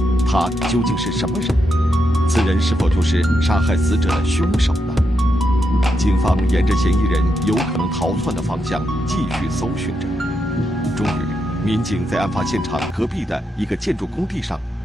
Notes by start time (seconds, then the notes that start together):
Already playing: B1 D#3 A#3 B3 F#4 C#6
0.19 closed hi-hat
0.41 closed hi-hat
0.46 closed hi-hat
0.52 closed hi-hat
0.57 closed hi-hat
0.63 clap, closed hi-hat
0.84 B5
1.06 closed hi-hat
1.28 closed hi-hat
1.35 closed hi-hat
1.42 closed hi-hat
1.50 D#2 C#4, kick, closed hi-hat
1.71 D#6, closed hi-hat
1.93 C#6, closed hi-hat
2.15 C#6, closed hi-hat
2.37 clap, closed hi-hat
2.80 D#2, kick, closed hi-hat
2.91 cross-stick
3.02 closed hi-hat
3.23 F6, closed hi-hat
3.45 closed hi-hat
3.67 closed hi-hat
3.89 open hi-hat
4.10 D#6, clap, closed hi-hat
4.43 cross-stick
4.54 D#2, kick, closed hi-hat
4.75 closed hi-hat
4.97 B1 D#3 A#3 B3 F#4, kick, closed hi-hat
5.18 C#6, closed hi-hat
5.41 B5, closed hi-hat
5.62 B5, closed hi-hat
5.84 clap, closed hi-hat
6.28 B1, kick, closed hi-hat
6.39 cross-stick
6.49 closed hi-hat
6.71 C#6, closed hi-hat
6.93 closed hi-hat
7.15 closed hi-hat
7.36 closed hi-hat
7.42 closed hi-hat
7.47 closed hi-hat
7.53 closed hi-hat
7.58 clap, closed hi-hat
7.79 B5
8.02 closed hi-hat
8.23 closed hi-hat
8.31 closed hi-hat
8.38 closed hi-hat
8.45 D#3 A#3 C#4 F#4
8.66 D#6
8.88 D#4 C#6
9.10 D#5 C#6
9.32 D#3, clap
9.54 C#4
9.76 D#3
10.19 D#3 F6
10.63 D#4
10.84 D#5, open hi-hat
11.05 D#3 D#6, clap
11.28 C#4
11.50 D#3
11.93 B2 F#3
12.14 C#6
12.37 B3 B5
12.58 B5
12.80 B2, clap